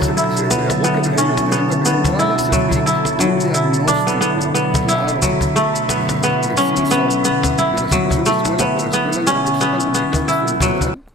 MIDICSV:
0, 0, Header, 1, 6, 480
1, 0, Start_track
1, 0, Key_signature, 2, "minor"
1, 0, Tempo, 674157
1, 1080, Time_signature, 4, 2, 24, 8
1, 7790, End_track
2, 0, Start_track
2, 0, Title_t, "Synth texture"
2, 0, Program_c, 0, 99
2, 0, Note_on_c, 0, 64, 81
2, 0, Note_on_c, 0, 81, 76
2, 3008, Note_on_c, 0, 76, 76
2, 3028, Note_off_c, 0, 81, 0
2, 6842, Note_on_c, 0, 71, 80
2, 6872, Note_off_c, 0, 76, 0
2, 7790, Note_off_c, 0, 64, 0
2, 7790, Note_off_c, 0, 71, 0
2, 7790, End_track
3, 0, Start_track
3, 0, Title_t, "Analog synth pad"
3, 0, Program_c, 1, 89
3, 0, Note_on_c, 1, 47, 78
3, 0, Note_on_c, 1, 50, 79
3, 0, Note_on_c, 1, 54, 77
3, 0, Note_on_c, 1, 69, 61
3, 0, Note_on_c, 1, 73, 72
3, 3329, Note_on_c, 1, 76, 72
3, 3357, Note_off_c, 1, 73, 0
3, 7790, Note_off_c, 1, 47, 0
3, 7790, Note_off_c, 1, 50, 0
3, 7790, Note_off_c, 1, 54, 0
3, 7790, Note_off_c, 1, 69, 0
3, 7790, Note_off_c, 1, 76, 0
3, 7790, End_track
4, 0, Start_track
4, 0, Title_t, "Kora"
4, 0, Program_c, 2, 46
4, 0, Note_on_c, 2, 54, 69
4, 0, Note_on_c, 2, 59, 64
4, 0, Note_on_c, 2, 61, 85
4, 0, Note_on_c, 2, 64, 67
4, 118, Note_off_c, 2, 64, 0
4, 120, Note_on_c, 2, 64, 72
4, 160, Note_off_c, 2, 61, 0
4, 356, Note_off_c, 2, 59, 0
4, 359, Note_on_c, 2, 59, 65
4, 596, Note_off_c, 2, 59, 0
4, 599, Note_on_c, 2, 59, 87
4, 839, Note_on_c, 2, 61, 79
4, 1078, Note_off_c, 2, 59, 0
4, 1081, Note_on_c, 2, 59, 83
4, 1236, Note_off_c, 2, 64, 0
4, 1318, Note_off_c, 2, 59, 0
4, 1321, Note_on_c, 2, 59, 67
4, 1547, Note_off_c, 2, 54, 0
4, 1560, Note_on_c, 2, 64, 72
4, 1798, Note_on_c, 2, 54, 62
4, 2034, Note_off_c, 2, 64, 0
4, 2037, Note_on_c, 2, 64, 72
4, 2077, Note_off_c, 2, 61, 0
4, 2270, Note_off_c, 2, 54, 0
4, 2279, Note_on_c, 2, 54, 63
4, 2518, Note_off_c, 2, 64, 0
4, 2521, Note_on_c, 2, 64, 66
4, 2648, Note_off_c, 2, 59, 0
4, 2759, Note_on_c, 2, 62, 80
4, 2896, Note_on_c, 2, 59, 66
4, 2992, Note_off_c, 2, 59, 0
4, 2995, Note_on_c, 2, 59, 80
4, 3233, Note_off_c, 2, 59, 0
4, 3236, Note_on_c, 2, 59, 67
4, 3475, Note_off_c, 2, 64, 0
4, 3478, Note_on_c, 2, 64, 65
4, 3708, Note_off_c, 2, 54, 0
4, 3717, Note_on_c, 2, 54, 64
4, 3954, Note_off_c, 2, 62, 0
4, 3957, Note_on_c, 2, 57, 76
4, 4196, Note_off_c, 2, 59, 0
4, 4199, Note_on_c, 2, 59, 60
4, 4437, Note_off_c, 2, 59, 0
4, 4440, Note_on_c, 2, 59, 81
4, 4594, Note_off_c, 2, 64, 0
4, 4679, Note_on_c, 2, 61, 90
4, 4917, Note_off_c, 2, 59, 0
4, 4920, Note_on_c, 2, 59, 82
4, 5158, Note_off_c, 2, 59, 0
4, 5161, Note_on_c, 2, 59, 68
4, 5379, Note_off_c, 2, 57, 0
4, 5383, Note_off_c, 2, 54, 0
4, 5401, Note_on_c, 2, 64, 72
4, 5641, Note_on_c, 2, 54, 66
4, 5881, Note_on_c, 2, 57, 76
4, 5917, Note_off_c, 2, 61, 0
4, 6119, Note_off_c, 2, 59, 0
4, 6122, Note_on_c, 2, 59, 64
4, 6358, Note_off_c, 2, 59, 0
4, 6361, Note_on_c, 2, 59, 82
4, 6516, Note_off_c, 2, 64, 0
4, 6600, Note_on_c, 2, 61, 88
4, 6838, Note_off_c, 2, 59, 0
4, 6840, Note_on_c, 2, 59, 85
4, 7078, Note_off_c, 2, 59, 0
4, 7081, Note_on_c, 2, 59, 67
4, 7303, Note_off_c, 2, 57, 0
4, 7307, Note_off_c, 2, 54, 0
4, 7319, Note_on_c, 2, 64, 68
4, 7560, Note_on_c, 2, 54, 65
4, 7790, Note_off_c, 2, 54, 0
4, 7790, Note_off_c, 2, 59, 0
4, 7790, Note_off_c, 2, 61, 0
4, 7790, Note_off_c, 2, 64, 0
4, 7790, End_track
5, 0, Start_track
5, 0, Title_t, "Cajon"
5, 12, Note_on_c, 9, 36, 86
5, 83, Note_off_c, 9, 36, 0
5, 361, Note_on_c, 9, 38, 67
5, 433, Note_off_c, 9, 38, 0
5, 497, Note_on_c, 9, 38, 66
5, 568, Note_off_c, 9, 38, 0
5, 978, Note_on_c, 9, 38, 69
5, 1049, Note_off_c, 9, 38, 0
5, 1456, Note_on_c, 9, 36, 83
5, 1460, Note_on_c, 9, 38, 64
5, 1527, Note_off_c, 9, 36, 0
5, 1531, Note_off_c, 9, 38, 0
5, 1697, Note_on_c, 9, 38, 50
5, 1769, Note_off_c, 9, 38, 0
5, 1795, Note_on_c, 9, 36, 91
5, 1866, Note_off_c, 9, 36, 0
5, 1931, Note_on_c, 9, 36, 83
5, 2003, Note_off_c, 9, 36, 0
5, 2171, Note_on_c, 9, 38, 63
5, 2243, Note_off_c, 9, 38, 0
5, 2270, Note_on_c, 9, 38, 62
5, 2341, Note_off_c, 9, 38, 0
5, 2759, Note_on_c, 9, 38, 53
5, 2830, Note_off_c, 9, 38, 0
5, 3375, Note_on_c, 9, 36, 77
5, 3382, Note_on_c, 9, 38, 71
5, 3446, Note_off_c, 9, 36, 0
5, 3453, Note_off_c, 9, 38, 0
5, 3720, Note_on_c, 9, 36, 72
5, 3791, Note_off_c, 9, 36, 0
5, 3850, Note_on_c, 9, 36, 87
5, 3921, Note_off_c, 9, 36, 0
5, 4193, Note_on_c, 9, 38, 69
5, 4264, Note_off_c, 9, 38, 0
5, 4335, Note_on_c, 9, 38, 68
5, 4406, Note_off_c, 9, 38, 0
5, 4821, Note_on_c, 9, 38, 58
5, 4892, Note_off_c, 9, 38, 0
5, 5293, Note_on_c, 9, 38, 73
5, 5300, Note_on_c, 9, 36, 74
5, 5364, Note_off_c, 9, 38, 0
5, 5371, Note_off_c, 9, 36, 0
5, 5534, Note_on_c, 9, 38, 51
5, 5606, Note_off_c, 9, 38, 0
5, 5634, Note_on_c, 9, 36, 81
5, 5706, Note_off_c, 9, 36, 0
5, 5772, Note_on_c, 9, 36, 84
5, 5844, Note_off_c, 9, 36, 0
5, 6017, Note_on_c, 9, 38, 66
5, 6089, Note_off_c, 9, 38, 0
5, 6115, Note_on_c, 9, 38, 62
5, 6186, Note_off_c, 9, 38, 0
5, 7212, Note_on_c, 9, 38, 67
5, 7220, Note_on_c, 9, 36, 73
5, 7283, Note_off_c, 9, 38, 0
5, 7291, Note_off_c, 9, 36, 0
5, 7550, Note_on_c, 9, 36, 87
5, 7621, Note_off_c, 9, 36, 0
5, 7697, Note_on_c, 9, 36, 77
5, 7768, Note_off_c, 9, 36, 0
5, 7790, End_track
6, 0, Start_track
6, 0, Title_t, "Drums"
6, 21, Note_on_c, 9, 82, 28
6, 92, Note_off_c, 9, 82, 0
6, 124, Note_on_c, 9, 82, 39
6, 195, Note_off_c, 9, 82, 0
6, 261, Note_on_c, 9, 82, 30
6, 333, Note_off_c, 9, 82, 0
6, 362, Note_on_c, 9, 82, 68
6, 433, Note_off_c, 9, 82, 0
6, 499, Note_on_c, 9, 82, 31
6, 570, Note_off_c, 9, 82, 0
6, 599, Note_on_c, 9, 82, 37
6, 670, Note_off_c, 9, 82, 0
6, 738, Note_on_c, 9, 82, 28
6, 809, Note_off_c, 9, 82, 0
6, 839, Note_on_c, 9, 82, 76
6, 911, Note_off_c, 9, 82, 0
6, 977, Note_on_c, 9, 82, 30
6, 1049, Note_off_c, 9, 82, 0
6, 1082, Note_on_c, 9, 82, 40
6, 1153, Note_off_c, 9, 82, 0
6, 1221, Note_on_c, 9, 82, 28
6, 1292, Note_off_c, 9, 82, 0
6, 1320, Note_on_c, 9, 82, 68
6, 1391, Note_off_c, 9, 82, 0
6, 1458, Note_on_c, 9, 82, 29
6, 1530, Note_off_c, 9, 82, 0
6, 1561, Note_on_c, 9, 82, 36
6, 1632, Note_off_c, 9, 82, 0
6, 1698, Note_on_c, 9, 82, 27
6, 1770, Note_off_c, 9, 82, 0
6, 1800, Note_on_c, 9, 82, 68
6, 1871, Note_off_c, 9, 82, 0
6, 1939, Note_on_c, 9, 82, 26
6, 2010, Note_off_c, 9, 82, 0
6, 2043, Note_on_c, 9, 82, 41
6, 2114, Note_off_c, 9, 82, 0
6, 2181, Note_on_c, 9, 82, 28
6, 2252, Note_off_c, 9, 82, 0
6, 2282, Note_on_c, 9, 82, 67
6, 2353, Note_off_c, 9, 82, 0
6, 2422, Note_on_c, 9, 82, 29
6, 2494, Note_off_c, 9, 82, 0
6, 2522, Note_on_c, 9, 82, 37
6, 2594, Note_off_c, 9, 82, 0
6, 2660, Note_on_c, 9, 82, 28
6, 2731, Note_off_c, 9, 82, 0
6, 2762, Note_on_c, 9, 82, 74
6, 2834, Note_off_c, 9, 82, 0
6, 2902, Note_on_c, 9, 82, 30
6, 2973, Note_off_c, 9, 82, 0
6, 3004, Note_on_c, 9, 82, 39
6, 3075, Note_off_c, 9, 82, 0
6, 3141, Note_on_c, 9, 82, 26
6, 3212, Note_off_c, 9, 82, 0
6, 3241, Note_on_c, 9, 82, 66
6, 3312, Note_off_c, 9, 82, 0
6, 3379, Note_on_c, 9, 82, 29
6, 3450, Note_off_c, 9, 82, 0
6, 3480, Note_on_c, 9, 82, 36
6, 3551, Note_off_c, 9, 82, 0
6, 3618, Note_on_c, 9, 82, 25
6, 3689, Note_off_c, 9, 82, 0
6, 3718, Note_on_c, 9, 82, 65
6, 3789, Note_off_c, 9, 82, 0
6, 3857, Note_on_c, 9, 82, 27
6, 3928, Note_off_c, 9, 82, 0
6, 3961, Note_on_c, 9, 82, 41
6, 4032, Note_off_c, 9, 82, 0
6, 4098, Note_on_c, 9, 82, 29
6, 4169, Note_off_c, 9, 82, 0
6, 4199, Note_on_c, 9, 82, 63
6, 4270, Note_off_c, 9, 82, 0
6, 4336, Note_on_c, 9, 82, 30
6, 4407, Note_off_c, 9, 82, 0
6, 4437, Note_on_c, 9, 82, 39
6, 4508, Note_off_c, 9, 82, 0
6, 4576, Note_on_c, 9, 82, 28
6, 4647, Note_off_c, 9, 82, 0
6, 4677, Note_on_c, 9, 82, 69
6, 4749, Note_off_c, 9, 82, 0
6, 4816, Note_on_c, 9, 82, 31
6, 4887, Note_off_c, 9, 82, 0
6, 4919, Note_on_c, 9, 82, 35
6, 4990, Note_off_c, 9, 82, 0
6, 5059, Note_on_c, 9, 82, 25
6, 5130, Note_off_c, 9, 82, 0
6, 5159, Note_on_c, 9, 82, 64
6, 5230, Note_off_c, 9, 82, 0
6, 5298, Note_on_c, 9, 82, 28
6, 5370, Note_off_c, 9, 82, 0
6, 5398, Note_on_c, 9, 82, 38
6, 5469, Note_off_c, 9, 82, 0
6, 5536, Note_on_c, 9, 82, 24
6, 5607, Note_off_c, 9, 82, 0
6, 5639, Note_on_c, 9, 82, 65
6, 5710, Note_off_c, 9, 82, 0
6, 5778, Note_on_c, 9, 82, 25
6, 5849, Note_off_c, 9, 82, 0
6, 5879, Note_on_c, 9, 82, 38
6, 5950, Note_off_c, 9, 82, 0
6, 6016, Note_on_c, 9, 82, 28
6, 6087, Note_off_c, 9, 82, 0
6, 6116, Note_on_c, 9, 82, 67
6, 6187, Note_off_c, 9, 82, 0
6, 6258, Note_on_c, 9, 82, 29
6, 6330, Note_off_c, 9, 82, 0
6, 6359, Note_on_c, 9, 82, 37
6, 6430, Note_off_c, 9, 82, 0
6, 6498, Note_on_c, 9, 82, 28
6, 6569, Note_off_c, 9, 82, 0
6, 6600, Note_on_c, 9, 82, 68
6, 6671, Note_off_c, 9, 82, 0
6, 6737, Note_on_c, 9, 82, 29
6, 6808, Note_off_c, 9, 82, 0
6, 6840, Note_on_c, 9, 82, 34
6, 6911, Note_off_c, 9, 82, 0
6, 6978, Note_on_c, 9, 82, 28
6, 7050, Note_off_c, 9, 82, 0
6, 7080, Note_on_c, 9, 82, 70
6, 7151, Note_off_c, 9, 82, 0
6, 7221, Note_on_c, 9, 82, 28
6, 7293, Note_off_c, 9, 82, 0
6, 7322, Note_on_c, 9, 82, 34
6, 7393, Note_off_c, 9, 82, 0
6, 7459, Note_on_c, 9, 82, 24
6, 7530, Note_off_c, 9, 82, 0
6, 7561, Note_on_c, 9, 82, 62
6, 7633, Note_off_c, 9, 82, 0
6, 7701, Note_on_c, 9, 82, 26
6, 7772, Note_off_c, 9, 82, 0
6, 7790, End_track
0, 0, End_of_file